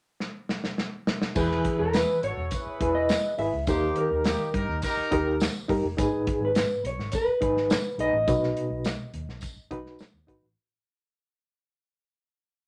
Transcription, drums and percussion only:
0.20 snare
0.49 snare
0.64 snare
0.78 snare
1.07 snare
1.22 snare
1.35 kick, crash, tambourine
1.51 snare
1.65 kick, closed hi-hat
1.93 snare, closed hi-hat, tambourine
2.23 closed hi-hat
2.51 kick, closed hi-hat, tambourine
2.81 kick, closed hi-hat
3.09 snare, closed hi-hat, tambourine
3.38 open hi-hat
3.67 kick, closed hi-hat, tambourine
3.96 closed hi-hat
4.24 snare, closed hi-hat, tambourine
4.54 kick, closed hi-hat
4.82 kick, closed hi-hat, tambourine
5.12 kick, closed hi-hat
5.40 snare, closed hi-hat, tambourine
5.69 kick, open hi-hat
5.98 kick, closed hi-hat, tambourine
6.27 kick, closed hi-hat
6.55 snare, closed hi-hat, tambourine
6.85 closed hi-hat
6.99 snare
7.12 kick, closed hi-hat, tambourine
7.42 kick, closed hi-hat
7.57 snare
7.70 snare, closed hi-hat, tambourine
7.99 closed hi-hat
8.28 kick, closed hi-hat, tambourine
8.43 snare
8.57 closed hi-hat
8.84 snare, closed hi-hat, tambourine
9.14 closed hi-hat
9.29 snare
9.41 kick, closed hi-hat, tambourine
9.71 kick, closed hi-hat
9.86 snare
9.99 snare, closed hi-hat, tambourine
10.28 kick, closed hi-hat

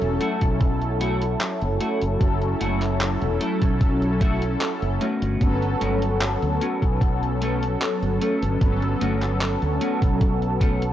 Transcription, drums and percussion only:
0.02 closed hi-hat
0.21 closed hi-hat
0.41 kick, closed hi-hat
0.61 kick, closed hi-hat
0.82 closed hi-hat
1.01 closed hi-hat
1.22 closed hi-hat
1.41 clap, closed hi-hat
1.62 closed hi-hat
1.80 closed hi-hat
2.02 closed hi-hat
2.21 kick, closed hi-hat
2.42 closed hi-hat
2.61 closed hi-hat
2.82 clap, closed hi-hat
3.01 clap, closed hi-hat
3.22 closed hi-hat
3.41 closed hi-hat
3.62 kick, closed hi-hat
3.81 kick, closed hi-hat
4.02 closed hi-hat
4.21 kick, closed hi-hat
4.42 closed hi-hat
4.61 clap, closed hi-hat
4.82 closed hi-hat
5.01 closed hi-hat
5.22 closed hi-hat
5.41 kick, closed hi-hat
5.62 closed hi-hat
5.81 closed hi-hat
6.02 closed hi-hat
6.21 clap, closed hi-hat
6.42 closed hi-hat
6.61 closed hi-hat
6.82 kick, closed hi-hat
7.01 kick, closed hi-hat
7.23 closed hi-hat
7.42 closed hi-hat
7.63 closed hi-hat
7.82 clap, closed hi-hat
8.03 closed hi-hat
8.21 closed hi-hat
8.42 closed hi-hat
8.61 kick, closed hi-hat
8.82 closed hi-hat
9.01 closed hi-hat
9.22 clap, closed hi-hat
9.41 clap, closed hi-hat
9.62 closed hi-hat
9.81 closed hi-hat
10.02 kick, closed hi-hat
10.21 kick, closed hi-hat
10.42 closed hi-hat
10.61 kick, closed hi-hat
10.82 closed hi-hat

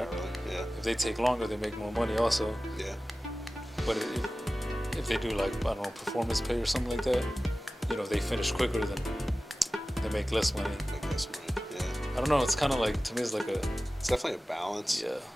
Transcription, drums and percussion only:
0.35 finger snap
1.26 finger snap
1.64 finger snap
2.18 finger snap
3.10 finger snap
3.47 finger snap
3.78 kick
4.01 finger snap, open hi-hat
4.16 kick, closed hi-hat
4.24 cross-stick
4.39 closed hi-hat
4.47 kick, open hi-hat
4.62 closed hi-hat
4.85 closed hi-hat
4.93 finger snap, kick, open hi-hat
5.07 closed hi-hat
5.16 cross-stick
5.30 finger snap, closed hi-hat
5.39 open hi-hat
5.53 closed hi-hat
5.62 kick
5.84 finger snap, open hi-hat
5.99 closed hi-hat
6.07 cross-stick
6.22 kick, closed hi-hat
6.30 kick, open hi-hat
6.45 closed hi-hat
6.68 closed hi-hat
6.76 finger snap, kick, open hi-hat
6.91 closed hi-hat
6.99 cross-stick
7.14 finger snap, closed hi-hat
7.22 open hi-hat
7.37 closed hi-hat
7.45 kick
7.68 finger snap, open hi-hat
7.82 kick, closed hi-hat
7.90 cross-stick
8.05 closed hi-hat
8.14 kick, open hi-hat
8.28 closed hi-hat
8.51 closed hi-hat
8.59 finger snap, kick, open hi-hat
8.74 closed hi-hat
8.82 cross-stick
8.97 finger snap, closed hi-hat
9.05 open hi-hat
9.20 closed hi-hat
9.28 kick
9.51 finger snap, open hi-hat
9.66 closed hi-hat
9.74 cross-stick
9.88 kick, closed hi-hat
9.97 kick, open hi-hat
10.11 closed hi-hat
10.34 closed hi-hat
10.42 finger snap, kick, open hi-hat
10.57 closed hi-hat
10.65 cross-stick
10.80 finger snap, closed hi-hat
10.88 open hi-hat
11.03 closed hi-hat
11.11 kick, maracas
11.34 finger snap, open hi-hat, maracas
11.48 kick, closed hi-hat, maracas
11.56 cross-stick, maracas
11.71 closed hi-hat
11.80 kick, open hi-hat, maracas
11.94 closed hi-hat, maracas
12.03 maracas
12.17 closed hi-hat
12.26 finger snap, kick, open hi-hat, maracas
12.40 closed hi-hat, maracas
12.48 cross-stick, maracas
12.63 finger snap, closed hi-hat
12.71 open hi-hat, maracas
12.86 closed hi-hat, maracas
12.94 kick, maracas
13.17 finger snap, open hi-hat, maracas
13.31 closed hi-hat, maracas
13.40 cross-stick, maracas
13.55 kick, closed hi-hat
13.63 kick, open hi-hat, maracas
13.78 closed hi-hat, maracas
13.86 maracas
14.01 closed hi-hat
14.09 finger snap, kick, open hi-hat, maracas

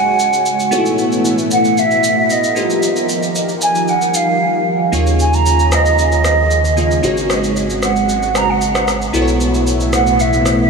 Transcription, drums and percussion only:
0.19 shaker
0.33 shaker
0.46 shaker
0.59 shaker
0.72 shaker
0.86 shaker
0.98 shaker
1.12 shaker
1.25 shaker
1.38 shaker
1.51 shaker
1.65 shaker
1.77 shaker
1.91 shaker
2.04 shaker
2.30 shaker
2.44 shaker
2.56 shaker
2.70 shaker
2.82 shaker
2.96 shaker
3.09 shaker
3.23 shaker
3.35 shaker
3.49 shaker
3.61 shaker
3.75 shaker
3.88 shaker
4.01 shaker
4.14 shaker
4.93 shaker
5.07 shaker
5.19 shaker
5.33 shaker
5.46 shaker
5.59 shaker
5.72 cross-stick, shaker
5.86 shaker
5.98 shaker
6.12 shaker
6.24 cross-stick, shaker
6.51 shaker
6.65 shaker
6.77 shaker
6.91 shaker
7.04 shaker
7.17 shaker
7.30 cross-stick, shaker
7.44 shaker
7.56 shaker
7.70 shaker
7.82 cross-stick, shaker
7.96 shaker
8.09 shaker
8.23 shaker
8.35 cross-stick, shaker
8.61 shaker
8.75 cross-stick, shaker
8.88 cross-stick, shaker
9.02 shaker
9.14 shaker
9.28 shaker
9.40 shaker
9.54 shaker
9.67 shaker
9.80 shaker
9.93 cross-stick, shaker
10.07 shaker
10.20 shaker
10.33 shaker
10.46 cross-stick, shaker

